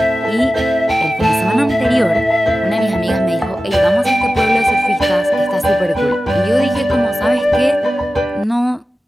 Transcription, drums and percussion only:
0.42 bombo low
0.58 bombo low
0.89 bombo low
1.21 bombo low
1.69 bombo low
1.85 bombo low
2.17 bombo low
2.48 bombo low
2.95 bombo low
3.10 bombo low
3.42 bombo rim, bombo low
3.59 bombo low
3.74 bombo low
4.21 bombo low
4.36 bombo low
4.67 bombo low
5.00 bombo low
5.63 bombo low
5.94 bombo low
6.26 bombo low
6.74 bombo low
6.90 bombo low
7.21 bombo low
7.52 bombo low
8.00 bombo low
8.15 bombo low

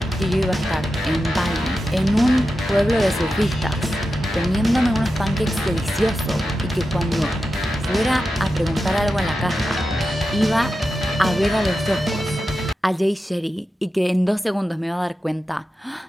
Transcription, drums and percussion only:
0.02 kick
0.12 kick, open hi-hat
0.22 kick
0.32 kick
0.42 kick
0.53 kick, snare, open hi-hat
0.63 kick
0.74 kick
0.84 kick
0.94 kick, open hi-hat
1.05 kick
1.15 kick
1.25 kick
1.35 kick, snare, open hi-hat
1.46 kick
1.56 kick
1.66 kick
1.77 kick, open hi-hat
1.87 kick
1.97 kick
2.07 kick
2.17 kick, snare, open hi-hat
2.28 kick
2.38 kick
2.48 kick
2.59 kick, open hi-hat
2.69 kick
2.79 kick
2.90 kick
3.00 kick, snare, open hi-hat
3.10 kick
3.21 kick
3.31 kick
3.41 kick, crash
3.52 kick
3.62 kick
3.72 kick
3.83 kick, snare, open hi-hat
3.93 kick
4.03 kick
4.13 kick
4.24 kick, open hi-hat
4.34 kick
4.44 kick
4.55 kick
4.65 kick, snare, open hi-hat
4.75 kick
4.86 kick
4.96 kick
5.05 kick, open hi-hat
5.16 kick
5.27 kick
5.37 kick
5.47 kick, snare, open hi-hat
5.57 kick
5.68 kick
5.78 kick
5.88 kick, open hi-hat
5.98 kick
6.09 kick
6.19 kick
6.29 kick, snare, open hi-hat
6.39 kick
6.50 kick
6.60 kick
6.70 kick, open hi-hat
6.81 kick
6.91 kick
7.01 kick
7.12 kick, snare, open hi-hat
7.22 kick
7.32 kick
7.43 kick
7.53 kick, open hi-hat
7.64 kick
7.74 kick
7.84 kick
7.94 kick, snare, open hi-hat
8.05 kick
8.15 kick
8.26 kick
8.36 kick, open hi-hat
8.46 kick
8.57 kick
8.67 kick
8.76 kick, snare, open hi-hat
8.87 kick
8.98 kick
9.08 kick
9.18 kick, high tom
9.29 kick
9.39 mid tom
9.49 snare
9.60 kick, snare
9.71 snare
9.81 floor tom
9.91 floor tom
10.01 kick, crash
10.21 kick, open hi-hat
10.42 snare, open hi-hat
10.63 open hi-hat
10.82 kick, open hi-hat
11.03 kick, open hi-hat
11.24 snare, open hi-hat
11.45 kick, open hi-hat
11.65 kick, open hi-hat
11.86 open hi-hat
12.07 snare, open hi-hat
12.27 open hi-hat
12.48 kick, open hi-hat
12.69 kick, open hi-hat

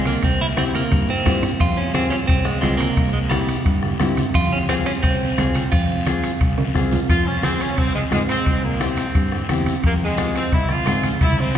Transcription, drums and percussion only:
0.05 high conga, high timbale, short guiro
0.22 bombo low, high conga, high timbale, long guiro
0.57 bombo rim, high conga, high timbale, short guiro
0.75 high conga, high timbale, short guiro
0.91 bombo low, high conga, high timbale, long guiro
1.09 low conga
1.26 bombo low, bombo rim, low conga, high timbale, low timbale, short guiro
1.43 low conga, high timbale, short guiro
1.60 bombo low, high conga, high timbale, long guiro
1.94 bombo rim, high conga, high timbale, short guiro
2.11 high timbale, short guiro
2.28 bombo low, high conga, high timbale, long guiro
2.45 bombo rim
2.62 bombo rim, high conga, high timbale, low timbale, short guiro
2.79 high conga, high timbale, short guiro
2.96 bombo low, high conga, high timbale, long guiro
3.31 bombo rim, high conga, high timbale, short guiro
3.49 high timbale, short guiro
3.65 bombo low, high conga, high timbale, long guiro
3.83 bombo rim, high conga
4.00 bombo rim, high conga, high timbale, low timbale, short guiro
4.17 high conga, high timbale, short guiro
4.34 bombo low, high conga, high timbale, long guiro
4.69 bombo rim, high conga, high timbale, short guiro
4.86 high timbale, short guiro
5.03 bombo low, high conga, high timbale, long guiro
5.38 bombo rim, high conga, high timbale, low timbale, short guiro
5.55 high conga, high timbale, short guiro
5.72 bombo low, high timbale, long guiro
6.06 bombo rim, high conga, high timbale, short guiro
6.24 high timbale, short guiro
6.41 bombo low, high conga, high timbale, long guiro
6.58 high conga, high timbale
6.75 bombo low, bombo rim, high conga, short guiro
6.91 high conga, low timbale, short guiro
7.08 bombo low, high timbale, long guiro
7.43 bombo rim, high conga, high timbale, short guiro
7.60 high timbale, short guiro
7.77 bombo low, high conga, high timbale, long guiro
7.94 high conga
8.12 bombo rim, high conga, high timbale, low timbale, short guiro
8.29 high timbale, short guiro
8.46 bombo low, high conga, high timbale, long guiro
8.80 bombo rim, high conga, high timbale, short guiro
8.97 high timbale, short guiro
9.14 bombo low, high conga, high timbale, long guiro
9.32 bombo rim
9.49 bombo rim, high conga, high timbale, short guiro
9.66 high conga, high timbale, short guiro
9.84 bombo low, high conga, high timbale, long guiro
10.17 bombo rim, high conga, high timbale, short guiro
10.35 high timbale, short guiro
10.52 bombo low, high timbale, long guiro
10.69 bombo rim, high conga
10.86 bombo rim, high conga, high timbale, low timbale, short guiro
11.03 high conga, high timbale, short guiro
11.21 bombo low, high conga, high timbale, long guiro
11.33 high conga
11.55 high conga

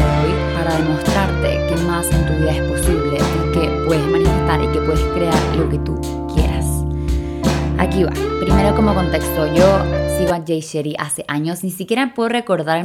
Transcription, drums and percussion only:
0.70 closed hi-hat
1.05 snare, closed hi-hat
1.76 closed hi-hat
2.11 kick, closed hi-hat
2.82 kick, closed hi-hat
3.18 snare, closed hi-hat
3.89 closed hi-hat
4.25 kick, closed hi-hat
4.96 kick, closed hi-hat
5.31 snare, closed hi-hat
6.03 closed hi-hat
6.37 kick, closed hi-hat
7.08 kick, closed hi-hat
7.44 snare, closed hi-hat
8.15 closed hi-hat
8.50 kick, closed hi-hat
9.20 closed hi-hat
9.56 snare, closed hi-hat
10.27 closed hi-hat

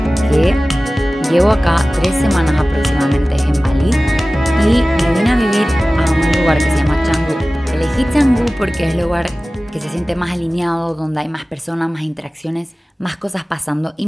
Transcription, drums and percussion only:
0.05 mid tom, high bongo
0.17 closed hi-hat, shaker
0.32 high bongo, high conga, shaker
0.44 kick, shaker
0.70 finger snap, closed hi-hat, mid tom, high conga, shaker
0.86 shaker
0.97 kick, shaker
1.13 high bongo
1.24 closed hi-hat, shaker
1.40 shaker
1.51 kick, shaker
1.66 high conga, low conga
1.78 closed hi-hat, mid tom, shaker
1.93 shaker
2.04 finger snap, kick, shaker
2.19 mid tom, high bongo
2.31 closed hi-hat, shaker
2.46 high bongo, high conga, shaker
2.58 kick, high conga, shaker
2.85 finger snap, closed hi-hat, high conga, low conga, shaker
3.00 high bongo, shaker
3.12 kick, shaker
3.25 high bongo, high conga
3.38 closed hi-hat, high bongo, shaker
3.54 shaker
3.65 kick, shaker
3.80 high conga, low conga
3.92 closed hi-hat, mid tom, shaker
4.08 low conga, shaker
4.19 finger snap, kick, shaker
4.34 mid tom, high bongo
4.46 closed hi-hat, shaker
4.60 high bongo, high conga, shaker
4.72 kick, shaker
4.99 finger snap, closed hi-hat, mid tom, high conga, shaker
5.15 shaker
5.26 kick, shaker
5.40 high bongo
5.53 closed hi-hat, shaker
5.69 shaker
5.80 kick, shaker
5.95 high conga, low conga
6.07 closed hi-hat, mid tom, shaker
6.22 shaker
6.33 finger snap, kick, shaker
6.48 mid tom, high bongo
6.60 closed hi-hat, shaker
6.75 high bongo, high conga, shaker
6.86 kick, high conga, shaker
7.12 finger snap, closed hi-hat, high conga, low conga, shaker
7.28 high bongo, shaker
7.40 kick, shaker
7.54 high bongo, high conga
7.67 closed hi-hat, high bongo, shaker
7.83 shaker
7.94 kick, shaker
8.07 high conga, low conga
8.21 closed hi-hat, mid tom, shaker
8.35 low conga, shaker
8.47 finger snap, kick, shaker
8.62 mid tom, high bongo
8.74 closed hi-hat, shaker
8.88 high bongo, high conga, shaker
9.01 kick, shaker
9.27 finger snap, closed hi-hat, mid tom, high conga, shaker
9.44 shaker
9.54 kick, shaker
9.69 high bongo
9.81 closed hi-hat, shaker
9.97 shaker
10.08 kick, shaker
10.22 high conga, low conga
10.35 closed hi-hat, mid tom, shaker
10.50 low conga, shaker
10.62 finger snap, kick, shaker
10.76 mid tom, high bongo
10.89 closed hi-hat, shaker
11.03 high bongo, high conga, shaker
11.15 kick, high conga, shaker
11.42 finger snap, closed hi-hat, high conga, low conga, shaker
11.57 high bongo, shaker
11.69 kick, shaker
11.83 high bongo, high conga
11.96 closed hi-hat, high bongo, shaker
12.11 shaker

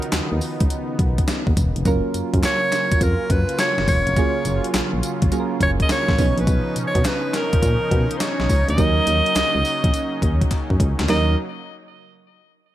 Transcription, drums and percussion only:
0.02 closed hi-hat
0.12 snare, clap, closed hi-hat, tambourine
0.41 open hi-hat, tambourine
0.60 kick, closed hi-hat
0.70 closed hi-hat, tambourine
0.99 kick, closed hi-hat
1.18 kick, closed hi-hat
1.28 snare, clap, closed hi-hat, tambourine
1.47 kick
1.57 kick, closed hi-hat, tambourine
1.76 closed hi-hat
1.85 kick, closed hi-hat, tambourine
2.14 closed hi-hat, tambourine
2.34 kick, closed hi-hat
2.43 snare, clap, closed hi-hat, tambourine
2.72 snare, closed hi-hat, tambourine
2.92 kick, closed hi-hat
3.01 kick, closed hi-hat, tambourine
3.30 kick, closed hi-hat
3.49 closed hi-hat
3.59 snare, clap, closed hi-hat, tambourine
3.78 snare
3.88 kick, open hi-hat, tambourine
4.07 closed hi-hat
4.16 kick, closed hi-hat, tambourine
4.45 closed hi-hat, tambourine
4.64 closed hi-hat
4.74 snare, clap, closed hi-hat, tambourine
5.03 closed hi-hat, tambourine
5.22 kick, closed hi-hat
5.32 closed hi-hat, tambourine
5.61 kick, closed hi-hat
5.80 kick, closed hi-hat
5.89 snare, clap, closed hi-hat, tambourine
6.09 kick, snare
6.18 kick, open hi-hat, tambourine
6.38 closed hi-hat
6.47 kick, closed hi-hat, tambourine
6.76 closed hi-hat, tambourine
6.95 kick, closed hi-hat
7.05 snare, clap, closed hi-hat, tambourine
7.33 snare, closed hi-hat, tambourine
7.53 kick, closed hi-hat
7.62 kick, closed hi-hat, tambourine
7.91 kick, closed hi-hat
8.11 closed hi-hat
8.20 snare, clap, closed hi-hat, tambourine
8.40 snare
8.49 kick, open hi-hat, tambourine
8.69 closed hi-hat
8.78 kick, closed hi-hat, tambourine
9.07 closed hi-hat, tambourine
9.26 closed hi-hat
9.35 snare, clap, closed hi-hat, tambourine
9.65 open hi-hat, tambourine
9.84 kick, closed hi-hat
9.94 closed hi-hat, tambourine
10.22 kick, closed hi-hat
10.41 kick, closed hi-hat
10.51 kick, clap, closed hi-hat
10.70 kick
10.80 kick, closed hi-hat
10.99 snare, closed hi-hat
11.09 snare, clap, open hi-hat

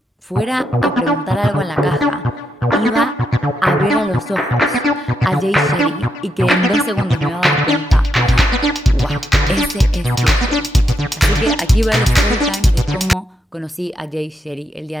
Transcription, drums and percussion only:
0.59 clap
0.83 clap
1.77 clap
2.72 clap
3.66 clap
4.37 clap
4.61 clap
5.55 clap
6.50 clap
7.44 clap
7.91 kick, closed hi-hat
8.05 closed hi-hat
8.15 clap
8.28 kick, closed hi-hat
8.39 kick, clap, closed hi-hat
8.76 closed hi-hat
8.86 kick, closed hi-hat
8.99 closed hi-hat
9.23 closed hi-hat
9.33 kick, clap, closed hi-hat
9.46 closed hi-hat
9.70 closed hi-hat
9.80 kick, closed hi-hat
9.94 closed hi-hat
10.17 closed hi-hat
10.28 kick, clap, closed hi-hat
10.65 closed hi-hat
10.75 kick, closed hi-hat
10.88 closed hi-hat
11.12 closed hi-hat
11.22 kick, clap, closed hi-hat
11.35 closed hi-hat
11.59 closed hi-hat
11.69 kick, closed hi-hat
11.83 closed hi-hat
11.93 clap
12.06 kick, closed hi-hat
12.17 kick, clap, closed hi-hat
12.54 closed hi-hat
12.64 kick, closed hi-hat
12.77 closed hi-hat
13.01 closed hi-hat

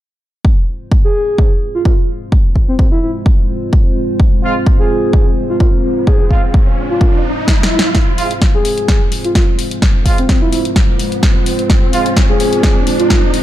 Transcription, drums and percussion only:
0.45 kick
0.92 kick
1.38 kick
1.85 kick
2.32 kick
2.56 kick
2.79 kick
3.26 kick
3.73 kick
4.20 kick
4.66 kick
5.13 kick
5.60 kick
6.07 kick
6.31 kick
6.54 kick
7.01 kick
7.48 kick, snare
7.63 snare
7.79 snare
7.95 kick, snare, closed hi-hat
8.18 open hi-hat
8.31 closed hi-hat
8.42 kick, snare, closed hi-hat
8.65 open hi-hat
8.78 closed hi-hat
8.88 kick, snare, closed hi-hat
9.12 open hi-hat
9.24 closed hi-hat
9.35 kick, snare, closed hi-hat
9.59 open hi-hat
9.71 closed hi-hat
9.82 kick, snare, closed hi-hat
10.06 kick, open hi-hat
10.18 closed hi-hat
10.29 kick, snare, closed hi-hat
10.53 open hi-hat
10.65 closed hi-hat
10.76 kick, snare, closed hi-hat
10.99 open hi-hat
11.12 closed hi-hat
11.23 kick, snare, closed hi-hat
11.46 open hi-hat
11.59 closed hi-hat
11.70 kick, snare, closed hi-hat
11.93 open hi-hat
12.06 closed hi-hat
12.16 kick, snare, closed hi-hat
12.40 open hi-hat
12.53 closed hi-hat
12.63 kick, snare, closed hi-hat
12.87 open hi-hat
13.00 closed hi-hat
13.10 kick, snare, closed hi-hat
13.34 open hi-hat

